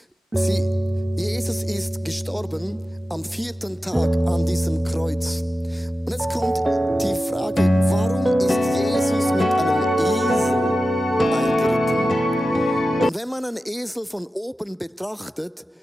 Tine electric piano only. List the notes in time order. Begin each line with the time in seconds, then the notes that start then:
0.32 F#2 A3 F#4 C#5
3.93 E2 E3 B3 A4 B4
4.03 C#5
6.20 C#5 A5
6.43 A4 F#5
6.65 C#4 G#4 C#5 E5
6.89 E4 C#5
7.57 F#3 A3 C#4 C#5
8.26 B3 B4
8.94 C#4 C#5
10.30 B3 B4
11.20 A3 B3 C#4 A4
11.64 A3 A4
13.00 B3 B4